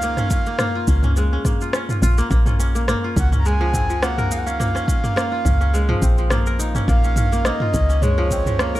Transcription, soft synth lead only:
Already playing: F5
3.19 F#5
3.39 A#5
3.46 G#5
4.03 F#5
4.31 F5
4.38 F#5
4.46 F5
6.88 F5
7.45 D#5
8.02 C#5

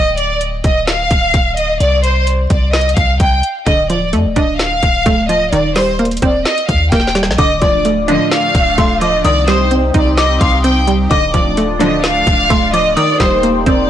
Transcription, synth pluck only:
3.67 D3
3.90 F3
4.13 A3
4.36 D4
5.06 A3
5.29 F3
5.53 D#3
5.76 G3
5.99 A#3
6.22 C4
6.92 A#3
7.15 G3
7.38 D3
7.62 F3
7.85 A3
8.08 D4
8.78 A3
9.02 F3
9.25 D#3
9.48 G3
9.71 C4
9.94 D#4
10.64 C4
10.88 G3
11.11 D3
11.34 F3
11.57 A3
11.81 D4
12.50 A3
12.73 F3
12.97 D#3
13.20 G3
13.43 A#3
13.66 C4

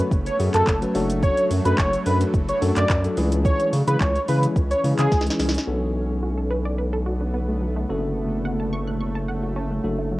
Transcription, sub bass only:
0.11 F#1
0.39 F#2
0.54 F#2
0.67 F#1
0.95 F#1
1.51 F#2
1.65 F#2
1.78 F#1
2.06 F#2
2.34 F#1
2.62 F#2
2.76 F#2
2.90 F#2
3.17 C#2
3.73 C#3
3.88 C#3
4.00 C#2
4.28 C#3
4.56 C#2
4.84 C#3
4.99 C#3
5.12 C#2
5.39 C2
5.67 B1
7.89 F#1
9.84 F#1

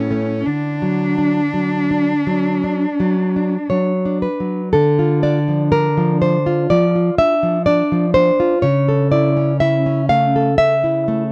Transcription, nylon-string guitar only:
Already playing: A2
0.11 A3 C#4
0.47 D3
0.82 F#3
1.18 D4
1.54 F#3
1.91 D4
2.27 F#3
2.64 D4
3.00 F#3
3.36 D4
3.70 F#3 C#5
4.05 D4
4.22 B4
4.40 F#3
4.73 D3 A4
4.99 F4
5.23 D4 D5
5.48 F3
5.72 D4 A#4
5.97 F3
6.22 D4 C5
6.46 F4
6.70 F3 D5
6.95 F4
7.18 D4 E5
7.43 F3
7.66 D4 D5
7.92 F3
8.14 D4 C5
8.40 F4
8.62 C#3 C#5
8.88 A4
9.12 E4 D5
9.37 C#4
9.60 E4 E5
9.86 C#4
10.09 A3 F5
10.36 A4
10.58 C#3 E5
10.84 E4
11.08 A3

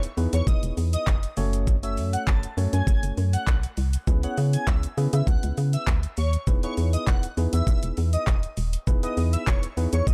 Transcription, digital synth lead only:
0.33 C#5
0.47 D#5
0.93 D#5
1.83 E5
2.13 F#5
2.27 A5
2.73 G#5
2.87 G#5
3.33 F#5
4.23 F#5
4.53 G#5
4.67 E5
5.14 E5
5.28 F#5
5.73 E5
6.18 C#5
6.63 C#5
6.93 D#5
7.07 F#5
7.53 E5
7.67 E5
8.13 D#5
9.03 D#5
9.33 E5
9.47 C#5
9.93 C#5
10.07 D#5

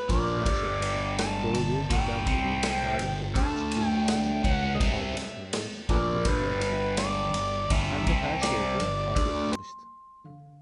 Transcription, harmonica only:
0.11 D5
1.20 A5
1.93 G5
3.38 A5
3.88 G5
4.09 G5
4.51 F#5
4.75 D#5
4.82 E5
5.91 A4 B4 D5
6.26 B4
6.62 B4
6.98 D5
7.71 E5
8.43 D5
9.16 D5
9.52 E4 G4 B4

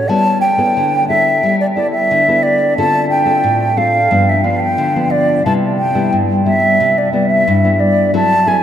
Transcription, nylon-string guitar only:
0.09 G3 B3 E4 A4
0.58 B3 E4 A4
0.77 D3
1.09 B3 E4 A4
1.43 G3
1.76 B3 E4 A4
2.11 D3
2.28 B3 E4 A4
2.78 D3 C4 F4 A4
3.25 C4 F4 A4
3.44 A2
3.77 C4 F4 A4
4.11 G2 F3 B3 D4
4.44 F3 B3 D4
4.78 D3
4.96 F3 B3 D4
5.46 C3 G3 B3 E4
5.94 G3 B3 E4
6.12 G2
6.45 G3 B3 E4
6.80 C3
7.13 G3 B3 E4
7.48 G2
7.64 G3 B3 E4
8.14 F#3 C4 E4 A4
8.46 C4 E4 A4

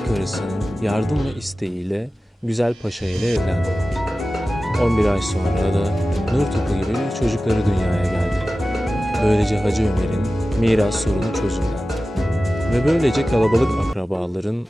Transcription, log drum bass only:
3.37 E2
3.79 B1
4.19 C#2
4.74 C#2
5.02 B1
5.29 E2
5.44 C#2
5.57 E2
5.99 E2
6.27 B1
6.54 C#2
7.49 B1
7.77 B1
8.20 A1
8.59 B1
9.14 B1
9.42 A1
9.69 C#2
9.84 B1
9.97 A1
10.39 A1
10.67 G#1
10.95 A1
11.07 G#1
11.34 A1
11.50 G#1
11.62 G#1
11.90 A1
12.17 E2
12.60 B1
13.00 C#2
13.55 C#2
13.82 B1

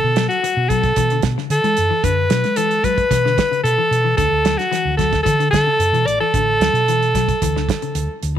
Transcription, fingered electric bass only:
0.04 B2
0.57 B2
0.97 B2
1.24 B2
1.50 D3
1.64 G#3
1.78 F#2
2.04 F#2
2.31 B2
2.45 G#3
3.11 B2
3.64 B2
3.91 B2
4.18 D2
4.31 D2
4.85 D2
5.26 D3
5.53 D3
5.79 F#2
5.93 B2
6.06 A1
6.21 muted fingered electric bass stroke
6.34 A1
6.60 D2
6.73 B2
7.42 D2
7.95 D2
8.23 D2

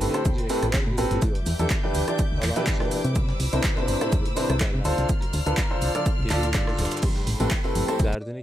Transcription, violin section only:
Already playing: A4 G5 B5 C6
1.22 E5 D6 G6
3.16 C5 B5 E6
4.85 D5 C6 F6
7.03 A4 G5 B5

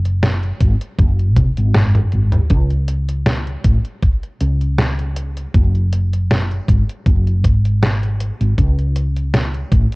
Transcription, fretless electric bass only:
Already playing: F#1
0.61 G#1
0.98 F#1
1.36 C2
1.58 G#1
2.13 G#1
2.51 C#2
3.64 A1
4.40 C#2
5.54 F#1
6.68 G#1
7.06 F#1
7.44 G#1
8.40 G#1
8.58 C#2
9.72 A1

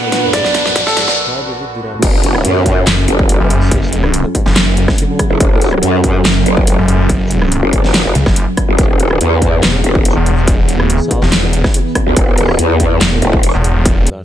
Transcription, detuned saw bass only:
2.87 F#1
3.40 F#1
4.46 F#1
6.25 F#1
6.78 F#1
8.15 C#2
8.26 F#1
9.63 E1
10.16 E1
10.74 D#1
11.22 E1
13.01 E1
13.54 E1

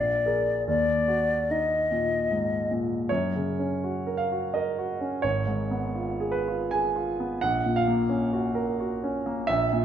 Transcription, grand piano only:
Already playing: A#1
0.26 G#4 A#4
0.68 D#2
1.08 F#4
1.50 D#4
1.91 A#2
2.31 G#2
2.71 A#2
3.09 F#2 C#5
3.36 C#3
3.59 C#4
3.84 F#4
4.07 A#4
4.17 F5
4.32 F#4
4.54 A#4 D#5
4.78 F#4
5.01 C#4
5.22 G#1 C#5
5.47 G#2
5.71 B3
5.95 F4
6.20 G#4
6.31 B4
6.48 F4
6.71 G#4 G#5
6.96 F4
7.20 B3
7.41 A#1 F#5
7.66 A#2
7.76 F5
7.88 A#3
8.09 C#4
8.33 F#4
8.55 A#4
8.80 F#4
9.03 C#4
9.26 A#3
9.47 A#1 E5
9.73 A#2

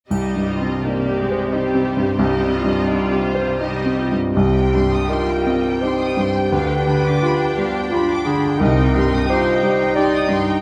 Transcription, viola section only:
0.11 G3 G4
0.48 F4
0.85 A#3 G4
1.20 G#3
1.53 G3 G4
2.20 G3 G4
2.54 F4
3.62 G3 G4
4.36 G3
6.53 D4
8.61 D#4

